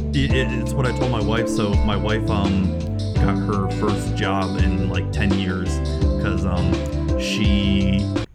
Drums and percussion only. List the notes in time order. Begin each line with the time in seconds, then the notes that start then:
0.13 tambourine
0.30 kick, closed hi-hat
0.49 tambourine
0.66 closed hi-hat
0.85 tambourine
1.01 snare, closed hi-hat, tambourine
1.20 closed hi-hat, tambourine
1.36 closed hi-hat
1.56 tambourine
1.73 kick, closed hi-hat, tambourine
1.92 tambourine
2.09 closed hi-hat
2.28 tambourine
2.44 snare, closed hi-hat, tambourine
2.64 tambourine
2.80 closed hi-hat
2.99 tambourine
3.16 kick, closed hi-hat, tambourine
3.36 tambourine
3.52 closed hi-hat
3.71 tambourine
3.88 snare, closed hi-hat, tambourine
4.06 closed hi-hat, tambourine
4.22 closed hi-hat
4.42 tambourine
4.58 kick, closed hi-hat, tambourine
4.78 tambourine
4.94 closed hi-hat
5.13 tambourine
5.30 snare, closed hi-hat, tambourine
5.49 tambourine
5.66 closed hi-hat
5.85 tambourine
6.01 kick, closed hi-hat, tambourine
6.21 tambourine
6.37 closed hi-hat
6.57 tambourine
6.72 snare, closed hi-hat, tambourine
6.92 closed hi-hat, tambourine
7.08 kick, closed hi-hat
7.28 tambourine
7.44 kick, closed hi-hat, tambourine
7.63 tambourine
7.80 closed hi-hat
7.99 tambourine
8.16 snare, closed hi-hat, tambourine